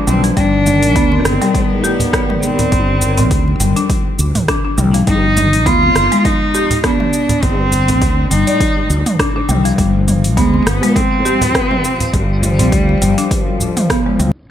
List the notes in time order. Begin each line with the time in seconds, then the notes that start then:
Already playing: F3 D4 B4
0.07 B1 G3 C4, mid tom, cabasa
0.24 F3, open hi-hat, cabasa
0.37 G1 D#3 G3 D4, kick, open hi-hat, cabasa
0.65 G3, mid tom, open hi-hat, high conga, cabasa
0.83 open hi-hat, cabasa
0.96 D2 B3, kick, open hi-hat, cabasa
1.12 C4, muted conga
1.24 G1 C4, cross-stick, open hi-hat, high conga, cabasa
1.41 G3, open hi-hat, cabasa
1.55 B3, kick, open hi-hat, cabasa
1.84 G4, cabasa
2.00 open hi-hat, muted conga, low conga, cabasa
2.13 B3, kick, cross-stick, open hi-hat, cabasa
2.30 mid tom, muted conga
2.43 C4, cabasa
2.59 open hi-hat, high conga, low conga, cabasa
2.72 G1, kick, open hi-hat, cabasa
3.01 open hi-hat, high conga, cabasa
3.18 C4, open hi-hat, high conga, low conga, cabasa
3.31 D2, kick, open hi-hat, cabasa
3.48 muted conga
3.60 G1 G3, open hi-hat, high conga, cabasa
3.76 D4, open hi-hat, muted conga, cabasa
3.90 kick, open hi-hat, cabasa
4.19 D2, muted conga, cabasa
4.35 mid tom, open hi-hat, low conga, cabasa
4.48 D4, kick, cross-stick, open hi-hat, cabasa
4.65 D4
4.78 C2 G3, mid tom, cabasa
4.94 F3, open hi-hat, cabasa
5.07 G1 G3 D#4, kick, open hi-hat, cabasa
5.37 mid tom, open hi-hat, high conga, cabasa
5.53 open hi-hat, cabasa
5.66 D2 B3 F4, kick, open hi-hat, cabasa
5.82 C4, muted conga
5.95 G1, cross-stick, open hi-hat, high conga, cabasa
6.12 G#3, open hi-hat, cabasa
6.25 D#4, kick, open hi-hat, cabasa
6.54 G4, cabasa
6.71 open hi-hat, muted conga, low conga, cabasa
6.84 B3 D4, kick, cross-stick, open hi-hat, cabasa
7.00 mid tom, muted conga
7.13 cabasa
7.29 open hi-hat, high conga, low conga, cabasa
7.43 G1 C4, kick, open hi-hat, cabasa
7.72 open hi-hat, high conga, cabasa
7.88 C4, open hi-hat, low conga, cabasa
8.02 D2, kick, open hi-hat, cabasa
8.31 G1 G3 D#4, open hi-hat, high conga, cabasa
8.47 D5, open hi-hat, muted conga, cabasa
8.60 kick, open hi-hat, cabasa
8.90 D2, muted conga, cabasa
9.06 mid tom, open hi-hat, cabasa
9.19 D4, kick, cross-stick, open hi-hat, cabasa
9.36 D4
9.49 C2 G3, mid tom, cabasa
9.65 F3, open hi-hat, cabasa
9.78 G1 F3 G3, kick, open hi-hat, cabasa
10.08 mid tom, open hi-hat, high conga, cabasa
10.24 open hi-hat, cabasa
10.37 D2 G#3 B3, kick, open hi-hat, cabasa
10.54 C4, muted conga
10.66 G1 B3, cross-stick, open hi-hat, high conga, cabasa
10.83 G#3, open hi-hat, cabasa
10.96 C4, kick, open hi-hat, cabasa
11.25 G4, cabasa
11.41 open hi-hat, muted conga, low conga, cabasa
11.55 B4, kick, cross-stick, open hi-hat, cabasa
11.71 mid tom, muted conga
11.84 cabasa
12.00 open hi-hat, high conga, low conga, cabasa
12.13 G1 G3, kick, open hi-hat, cabasa
12.43 mid tom, open hi-hat, high conga, cabasa
12.59 C4, open hi-hat, low conga, cabasa
12.72 D2, kick, open hi-hat, cabasa
12.89 muted conga
13.02 G1 G3, open hi-hat, high conga, cabasa
13.18 D4, open hi-hat, muted conga, cabasa
13.31 kick, open hi-hat, cabasa
13.60 muted conga, low conga, cabasa
13.77 mid tom, open hi-hat, cabasa
13.90 B3, kick, cross-stick, open hi-hat, cabasa
14.06 G#3
14.19 D2 G3, mid tom, open hi-hat, cabasa